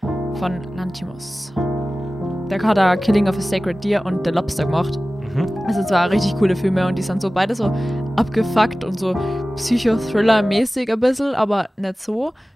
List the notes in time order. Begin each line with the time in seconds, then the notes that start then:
0.03 C#2 C#3 A#3
0.07 D#4 F4
1.56 C#2 C#3 A#3 D#4 F4
2.20 F3 C4 F4
2.59 G#4
2.71 A#4
2.84 C5
2.97 C#5
3.08 C#2 C#3 G#3 F4 G4
4.08 D#3 C4 G4
4.58 C#2 C#3 G#3
4.62 F4 G4
5.36 C3 G3 D#4 F4
5.56 G#5
5.65 G5
5.74 F5
5.85 D#5
5.94 C5
6.04 G#4
6.13 C#2 C#3 A#3 D#4 F4
6.74 C#3 G#3 C4
7.62 C#2 C#3 A#3 D#4 F4
8.38 F3 C4 F4
9.14 C#2 C#3 G#3 F4 G4
9.90 D#3 C4 G4
10.17 G#4
10.29 C5
10.42 D#5
10.54 F5